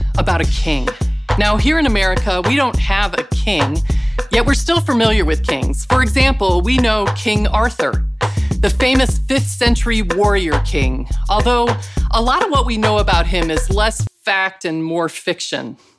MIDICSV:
0, 0, Header, 1, 3, 480
1, 0, Start_track
1, 0, Tempo, 576923
1, 362, Time_signature, 4, 2, 24, 8
1, 11708, End_track
2, 0, Start_track
2, 0, Title_t, "808-style bass"
2, 0, Program_c, 0, 38
2, 8, Note_on_c, 0, 30, 88
2, 88, Note_off_c, 0, 30, 0
2, 123, Note_on_c, 0, 27, 93
2, 210, Note_off_c, 0, 27, 0
2, 362, Note_on_c, 0, 28, 110
2, 698, Note_off_c, 0, 28, 0
2, 1082, Note_on_c, 0, 30, 93
2, 1418, Note_off_c, 0, 30, 0
2, 1561, Note_on_c, 0, 28, 98
2, 1817, Note_off_c, 0, 28, 0
2, 2281, Note_on_c, 0, 28, 106
2, 2537, Note_off_c, 0, 28, 0
2, 3127, Note_on_c, 0, 30, 101
2, 3208, Note_off_c, 0, 30, 0
2, 3243, Note_on_c, 0, 28, 102
2, 3498, Note_off_c, 0, 28, 0
2, 3607, Note_on_c, 0, 27, 86
2, 3775, Note_off_c, 0, 27, 0
2, 4201, Note_on_c, 0, 35, 115
2, 4537, Note_off_c, 0, 35, 0
2, 4920, Note_on_c, 0, 37, 95
2, 5257, Note_off_c, 0, 37, 0
2, 5401, Note_on_c, 0, 35, 92
2, 5656, Note_off_c, 0, 35, 0
2, 6121, Note_on_c, 0, 35, 108
2, 6376, Note_off_c, 0, 35, 0
2, 6966, Note_on_c, 0, 37, 99
2, 7047, Note_off_c, 0, 37, 0
2, 7082, Note_on_c, 0, 35, 104
2, 7337, Note_off_c, 0, 35, 0
2, 7445, Note_on_c, 0, 32, 95
2, 7613, Note_off_c, 0, 32, 0
2, 8042, Note_on_c, 0, 28, 107
2, 8378, Note_off_c, 0, 28, 0
2, 8761, Note_on_c, 0, 30, 93
2, 9097, Note_off_c, 0, 30, 0
2, 9241, Note_on_c, 0, 28, 98
2, 9496, Note_off_c, 0, 28, 0
2, 9961, Note_on_c, 0, 28, 103
2, 10216, Note_off_c, 0, 28, 0
2, 10806, Note_on_c, 0, 30, 99
2, 10887, Note_off_c, 0, 30, 0
2, 10922, Note_on_c, 0, 28, 93
2, 11177, Note_off_c, 0, 28, 0
2, 11286, Note_on_c, 0, 27, 90
2, 11454, Note_off_c, 0, 27, 0
2, 11708, End_track
3, 0, Start_track
3, 0, Title_t, "Drums"
3, 121, Note_on_c, 9, 82, 49
3, 123, Note_on_c, 9, 45, 85
3, 205, Note_off_c, 9, 82, 0
3, 206, Note_off_c, 9, 45, 0
3, 239, Note_on_c, 9, 82, 69
3, 247, Note_on_c, 9, 43, 94
3, 322, Note_off_c, 9, 82, 0
3, 331, Note_off_c, 9, 43, 0
3, 362, Note_on_c, 9, 82, 76
3, 363, Note_on_c, 9, 36, 112
3, 363, Note_on_c, 9, 49, 96
3, 445, Note_off_c, 9, 82, 0
3, 446, Note_off_c, 9, 36, 0
3, 446, Note_off_c, 9, 49, 0
3, 602, Note_on_c, 9, 82, 52
3, 685, Note_off_c, 9, 82, 0
3, 724, Note_on_c, 9, 82, 69
3, 728, Note_on_c, 9, 37, 115
3, 734, Note_on_c, 9, 26, 93
3, 807, Note_off_c, 9, 82, 0
3, 811, Note_off_c, 9, 37, 0
3, 817, Note_off_c, 9, 26, 0
3, 842, Note_on_c, 9, 36, 98
3, 842, Note_on_c, 9, 82, 78
3, 925, Note_off_c, 9, 82, 0
3, 926, Note_off_c, 9, 36, 0
3, 1082, Note_on_c, 9, 37, 94
3, 1082, Note_on_c, 9, 39, 99
3, 1083, Note_on_c, 9, 82, 47
3, 1085, Note_on_c, 9, 45, 96
3, 1089, Note_on_c, 9, 26, 79
3, 1166, Note_off_c, 9, 37, 0
3, 1166, Note_off_c, 9, 39, 0
3, 1166, Note_off_c, 9, 82, 0
3, 1168, Note_off_c, 9, 45, 0
3, 1172, Note_off_c, 9, 26, 0
3, 1204, Note_on_c, 9, 82, 77
3, 1287, Note_off_c, 9, 82, 0
3, 1323, Note_on_c, 9, 36, 112
3, 1325, Note_on_c, 9, 82, 72
3, 1406, Note_off_c, 9, 36, 0
3, 1408, Note_off_c, 9, 82, 0
3, 1571, Note_on_c, 9, 82, 53
3, 1654, Note_off_c, 9, 82, 0
3, 1684, Note_on_c, 9, 82, 78
3, 1767, Note_off_c, 9, 82, 0
3, 1801, Note_on_c, 9, 37, 97
3, 1802, Note_on_c, 9, 36, 97
3, 1807, Note_on_c, 9, 26, 77
3, 1807, Note_on_c, 9, 82, 79
3, 1884, Note_off_c, 9, 37, 0
3, 1886, Note_off_c, 9, 36, 0
3, 1890, Note_off_c, 9, 26, 0
3, 1890, Note_off_c, 9, 82, 0
3, 2040, Note_on_c, 9, 82, 48
3, 2042, Note_on_c, 9, 37, 97
3, 2042, Note_on_c, 9, 39, 95
3, 2042, Note_on_c, 9, 45, 92
3, 2048, Note_on_c, 9, 26, 75
3, 2123, Note_off_c, 9, 82, 0
3, 2125, Note_off_c, 9, 37, 0
3, 2125, Note_off_c, 9, 39, 0
3, 2125, Note_off_c, 9, 45, 0
3, 2132, Note_off_c, 9, 26, 0
3, 2158, Note_on_c, 9, 82, 67
3, 2241, Note_off_c, 9, 82, 0
3, 2279, Note_on_c, 9, 82, 78
3, 2281, Note_on_c, 9, 36, 115
3, 2362, Note_off_c, 9, 82, 0
3, 2364, Note_off_c, 9, 36, 0
3, 2519, Note_on_c, 9, 82, 51
3, 2602, Note_off_c, 9, 82, 0
3, 2641, Note_on_c, 9, 82, 66
3, 2644, Note_on_c, 9, 37, 114
3, 2651, Note_on_c, 9, 26, 93
3, 2724, Note_off_c, 9, 82, 0
3, 2727, Note_off_c, 9, 37, 0
3, 2734, Note_off_c, 9, 26, 0
3, 2759, Note_on_c, 9, 82, 79
3, 2761, Note_on_c, 9, 36, 102
3, 2842, Note_off_c, 9, 82, 0
3, 2844, Note_off_c, 9, 36, 0
3, 3001, Note_on_c, 9, 37, 98
3, 3001, Note_on_c, 9, 39, 101
3, 3002, Note_on_c, 9, 82, 51
3, 3004, Note_on_c, 9, 45, 96
3, 3008, Note_on_c, 9, 26, 80
3, 3084, Note_off_c, 9, 37, 0
3, 3084, Note_off_c, 9, 39, 0
3, 3085, Note_off_c, 9, 82, 0
3, 3087, Note_off_c, 9, 45, 0
3, 3091, Note_off_c, 9, 26, 0
3, 3124, Note_on_c, 9, 82, 85
3, 3208, Note_off_c, 9, 82, 0
3, 3243, Note_on_c, 9, 36, 113
3, 3246, Note_on_c, 9, 82, 72
3, 3326, Note_off_c, 9, 36, 0
3, 3329, Note_off_c, 9, 82, 0
3, 3482, Note_on_c, 9, 37, 91
3, 3489, Note_on_c, 9, 26, 72
3, 3492, Note_on_c, 9, 82, 53
3, 3565, Note_off_c, 9, 37, 0
3, 3572, Note_off_c, 9, 26, 0
3, 3575, Note_off_c, 9, 82, 0
3, 3605, Note_on_c, 9, 37, 96
3, 3605, Note_on_c, 9, 82, 77
3, 3612, Note_on_c, 9, 26, 74
3, 3688, Note_off_c, 9, 37, 0
3, 3688, Note_off_c, 9, 82, 0
3, 3695, Note_off_c, 9, 26, 0
3, 3723, Note_on_c, 9, 36, 103
3, 3728, Note_on_c, 9, 82, 77
3, 3806, Note_off_c, 9, 36, 0
3, 3811, Note_off_c, 9, 82, 0
3, 3960, Note_on_c, 9, 82, 53
3, 3963, Note_on_c, 9, 45, 92
3, 4044, Note_off_c, 9, 82, 0
3, 4046, Note_off_c, 9, 45, 0
3, 4078, Note_on_c, 9, 82, 71
3, 4161, Note_off_c, 9, 82, 0
3, 4200, Note_on_c, 9, 82, 74
3, 4201, Note_on_c, 9, 36, 115
3, 4283, Note_off_c, 9, 82, 0
3, 4284, Note_off_c, 9, 36, 0
3, 4439, Note_on_c, 9, 82, 51
3, 4522, Note_off_c, 9, 82, 0
3, 4560, Note_on_c, 9, 82, 69
3, 4564, Note_on_c, 9, 37, 114
3, 4570, Note_on_c, 9, 26, 91
3, 4644, Note_off_c, 9, 82, 0
3, 4647, Note_off_c, 9, 37, 0
3, 4654, Note_off_c, 9, 26, 0
3, 4679, Note_on_c, 9, 82, 74
3, 4681, Note_on_c, 9, 36, 98
3, 4762, Note_off_c, 9, 82, 0
3, 4764, Note_off_c, 9, 36, 0
3, 4921, Note_on_c, 9, 37, 96
3, 4921, Note_on_c, 9, 39, 97
3, 4921, Note_on_c, 9, 82, 49
3, 4923, Note_on_c, 9, 45, 99
3, 4927, Note_on_c, 9, 26, 77
3, 5004, Note_off_c, 9, 37, 0
3, 5004, Note_off_c, 9, 39, 0
3, 5005, Note_off_c, 9, 82, 0
3, 5006, Note_off_c, 9, 45, 0
3, 5010, Note_off_c, 9, 26, 0
3, 5043, Note_on_c, 9, 82, 83
3, 5126, Note_off_c, 9, 82, 0
3, 5162, Note_on_c, 9, 36, 120
3, 5165, Note_on_c, 9, 82, 75
3, 5245, Note_off_c, 9, 36, 0
3, 5248, Note_off_c, 9, 82, 0
3, 5411, Note_on_c, 9, 82, 51
3, 5494, Note_off_c, 9, 82, 0
3, 5525, Note_on_c, 9, 82, 79
3, 5609, Note_off_c, 9, 82, 0
3, 5642, Note_on_c, 9, 36, 103
3, 5642, Note_on_c, 9, 37, 97
3, 5648, Note_on_c, 9, 82, 79
3, 5649, Note_on_c, 9, 26, 79
3, 5725, Note_off_c, 9, 37, 0
3, 5726, Note_off_c, 9, 36, 0
3, 5731, Note_off_c, 9, 82, 0
3, 5732, Note_off_c, 9, 26, 0
3, 5880, Note_on_c, 9, 82, 52
3, 5882, Note_on_c, 9, 37, 91
3, 5882, Note_on_c, 9, 39, 94
3, 5882, Note_on_c, 9, 45, 96
3, 5889, Note_on_c, 9, 26, 75
3, 5963, Note_off_c, 9, 82, 0
3, 5965, Note_off_c, 9, 37, 0
3, 5965, Note_off_c, 9, 39, 0
3, 5965, Note_off_c, 9, 45, 0
3, 5972, Note_off_c, 9, 26, 0
3, 5998, Note_on_c, 9, 82, 72
3, 6082, Note_off_c, 9, 82, 0
3, 6120, Note_on_c, 9, 82, 80
3, 6121, Note_on_c, 9, 36, 118
3, 6204, Note_off_c, 9, 36, 0
3, 6204, Note_off_c, 9, 82, 0
3, 6360, Note_on_c, 9, 82, 51
3, 6444, Note_off_c, 9, 82, 0
3, 6481, Note_on_c, 9, 82, 72
3, 6485, Note_on_c, 9, 37, 118
3, 6491, Note_on_c, 9, 26, 91
3, 6565, Note_off_c, 9, 82, 0
3, 6568, Note_off_c, 9, 37, 0
3, 6575, Note_off_c, 9, 26, 0
3, 6600, Note_on_c, 9, 82, 77
3, 6601, Note_on_c, 9, 36, 100
3, 6683, Note_off_c, 9, 82, 0
3, 6684, Note_off_c, 9, 36, 0
3, 6842, Note_on_c, 9, 37, 97
3, 6842, Note_on_c, 9, 39, 100
3, 6843, Note_on_c, 9, 46, 69
3, 6843, Note_on_c, 9, 82, 50
3, 6844, Note_on_c, 9, 45, 101
3, 6848, Note_on_c, 9, 26, 79
3, 6925, Note_off_c, 9, 37, 0
3, 6925, Note_off_c, 9, 39, 0
3, 6926, Note_off_c, 9, 46, 0
3, 6926, Note_off_c, 9, 82, 0
3, 6927, Note_off_c, 9, 45, 0
3, 6931, Note_off_c, 9, 26, 0
3, 6964, Note_on_c, 9, 82, 82
3, 7047, Note_off_c, 9, 82, 0
3, 7082, Note_on_c, 9, 36, 117
3, 7085, Note_on_c, 9, 82, 74
3, 7165, Note_off_c, 9, 36, 0
3, 7168, Note_off_c, 9, 82, 0
3, 7321, Note_on_c, 9, 37, 87
3, 7328, Note_on_c, 9, 26, 74
3, 7330, Note_on_c, 9, 82, 53
3, 7404, Note_off_c, 9, 37, 0
3, 7411, Note_off_c, 9, 26, 0
3, 7414, Note_off_c, 9, 82, 0
3, 7445, Note_on_c, 9, 37, 101
3, 7445, Note_on_c, 9, 82, 79
3, 7451, Note_on_c, 9, 26, 76
3, 7528, Note_off_c, 9, 37, 0
3, 7528, Note_off_c, 9, 82, 0
3, 7534, Note_off_c, 9, 26, 0
3, 7562, Note_on_c, 9, 36, 100
3, 7566, Note_on_c, 9, 82, 82
3, 7645, Note_off_c, 9, 36, 0
3, 7649, Note_off_c, 9, 82, 0
3, 7800, Note_on_c, 9, 46, 74
3, 7800, Note_on_c, 9, 82, 51
3, 7802, Note_on_c, 9, 45, 98
3, 7883, Note_off_c, 9, 46, 0
3, 7883, Note_off_c, 9, 82, 0
3, 7886, Note_off_c, 9, 45, 0
3, 7918, Note_on_c, 9, 82, 71
3, 8001, Note_off_c, 9, 82, 0
3, 8041, Note_on_c, 9, 36, 114
3, 8041, Note_on_c, 9, 82, 78
3, 8124, Note_off_c, 9, 36, 0
3, 8124, Note_off_c, 9, 82, 0
3, 8281, Note_on_c, 9, 82, 51
3, 8364, Note_off_c, 9, 82, 0
3, 8403, Note_on_c, 9, 82, 68
3, 8406, Note_on_c, 9, 37, 114
3, 8413, Note_on_c, 9, 26, 92
3, 8486, Note_off_c, 9, 82, 0
3, 8490, Note_off_c, 9, 37, 0
3, 8496, Note_off_c, 9, 26, 0
3, 8521, Note_on_c, 9, 36, 96
3, 8521, Note_on_c, 9, 82, 77
3, 8604, Note_off_c, 9, 36, 0
3, 8604, Note_off_c, 9, 82, 0
3, 8762, Note_on_c, 9, 37, 102
3, 8762, Note_on_c, 9, 39, 98
3, 8763, Note_on_c, 9, 82, 51
3, 8765, Note_on_c, 9, 45, 98
3, 8769, Note_on_c, 9, 26, 81
3, 8845, Note_off_c, 9, 37, 0
3, 8845, Note_off_c, 9, 39, 0
3, 8846, Note_off_c, 9, 82, 0
3, 8848, Note_off_c, 9, 45, 0
3, 8852, Note_off_c, 9, 26, 0
3, 8884, Note_on_c, 9, 82, 81
3, 8967, Note_off_c, 9, 82, 0
3, 9002, Note_on_c, 9, 36, 114
3, 9005, Note_on_c, 9, 82, 73
3, 9085, Note_off_c, 9, 36, 0
3, 9088, Note_off_c, 9, 82, 0
3, 9250, Note_on_c, 9, 82, 54
3, 9334, Note_off_c, 9, 82, 0
3, 9365, Note_on_c, 9, 82, 78
3, 9449, Note_off_c, 9, 82, 0
3, 9480, Note_on_c, 9, 37, 97
3, 9481, Note_on_c, 9, 36, 100
3, 9486, Note_on_c, 9, 26, 79
3, 9486, Note_on_c, 9, 82, 81
3, 9563, Note_off_c, 9, 37, 0
3, 9565, Note_off_c, 9, 36, 0
3, 9569, Note_off_c, 9, 82, 0
3, 9570, Note_off_c, 9, 26, 0
3, 9719, Note_on_c, 9, 82, 53
3, 9722, Note_on_c, 9, 37, 99
3, 9722, Note_on_c, 9, 39, 99
3, 9722, Note_on_c, 9, 45, 91
3, 9728, Note_on_c, 9, 26, 79
3, 9803, Note_off_c, 9, 82, 0
3, 9805, Note_off_c, 9, 37, 0
3, 9805, Note_off_c, 9, 39, 0
3, 9805, Note_off_c, 9, 45, 0
3, 9811, Note_off_c, 9, 26, 0
3, 9838, Note_on_c, 9, 82, 69
3, 9921, Note_off_c, 9, 82, 0
3, 9960, Note_on_c, 9, 82, 78
3, 9961, Note_on_c, 9, 36, 114
3, 10043, Note_off_c, 9, 82, 0
3, 10044, Note_off_c, 9, 36, 0
3, 10200, Note_on_c, 9, 82, 52
3, 10283, Note_off_c, 9, 82, 0
3, 10322, Note_on_c, 9, 82, 66
3, 10325, Note_on_c, 9, 37, 115
3, 10331, Note_on_c, 9, 26, 95
3, 10405, Note_off_c, 9, 82, 0
3, 10408, Note_off_c, 9, 37, 0
3, 10415, Note_off_c, 9, 26, 0
3, 10440, Note_on_c, 9, 82, 76
3, 10441, Note_on_c, 9, 36, 95
3, 10523, Note_off_c, 9, 82, 0
3, 10524, Note_off_c, 9, 36, 0
3, 10682, Note_on_c, 9, 37, 102
3, 10682, Note_on_c, 9, 39, 102
3, 10683, Note_on_c, 9, 82, 52
3, 10685, Note_on_c, 9, 45, 99
3, 10689, Note_on_c, 9, 26, 78
3, 10765, Note_off_c, 9, 37, 0
3, 10765, Note_off_c, 9, 39, 0
3, 10766, Note_off_c, 9, 82, 0
3, 10768, Note_off_c, 9, 45, 0
3, 10772, Note_off_c, 9, 26, 0
3, 10803, Note_on_c, 9, 82, 83
3, 10886, Note_off_c, 9, 82, 0
3, 10922, Note_on_c, 9, 36, 115
3, 10925, Note_on_c, 9, 82, 75
3, 11005, Note_off_c, 9, 36, 0
3, 11008, Note_off_c, 9, 82, 0
3, 11162, Note_on_c, 9, 37, 93
3, 11169, Note_on_c, 9, 26, 71
3, 11172, Note_on_c, 9, 82, 51
3, 11245, Note_off_c, 9, 37, 0
3, 11252, Note_off_c, 9, 26, 0
3, 11255, Note_off_c, 9, 82, 0
3, 11286, Note_on_c, 9, 37, 99
3, 11286, Note_on_c, 9, 82, 77
3, 11293, Note_on_c, 9, 26, 77
3, 11370, Note_off_c, 9, 37, 0
3, 11370, Note_off_c, 9, 82, 0
3, 11376, Note_off_c, 9, 26, 0
3, 11403, Note_on_c, 9, 36, 103
3, 11409, Note_on_c, 9, 82, 80
3, 11486, Note_off_c, 9, 36, 0
3, 11492, Note_off_c, 9, 82, 0
3, 11642, Note_on_c, 9, 82, 51
3, 11645, Note_on_c, 9, 45, 96
3, 11708, Note_off_c, 9, 45, 0
3, 11708, Note_off_c, 9, 82, 0
3, 11708, End_track
0, 0, End_of_file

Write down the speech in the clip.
about a king. Now, here in America, we don't have a king, yet we're still familiar with kings. For example, we know King Arthur the famous 5th century warrior king, although a lot of what we know about him is less fact and more fiction.